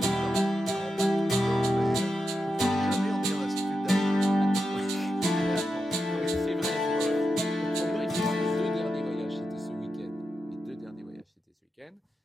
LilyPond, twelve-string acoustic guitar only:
\new Staff \with { instrumentName = "Twelve-string acoustic guitar" } { \time 4/4 \key d \dorian \tempo 4 = 88 <e, b, e g e' g'>8 <e g e' g'>8 <e g e' g'>8 <e g e' g'>8 <e, b, e g e' g'>4 <e g e' g'>4 | <g, d g b d' g'>8 <g b d' g'>8 <g b d' g'>4 <g, d g b d' g'>4 <g b d' g'>4 | <d f a d' e'>8 <a d' e'>8 <f a d' e'>4 <d f a d' e'>4 <f a d' e'>4 | <d f a d' e'>1 | }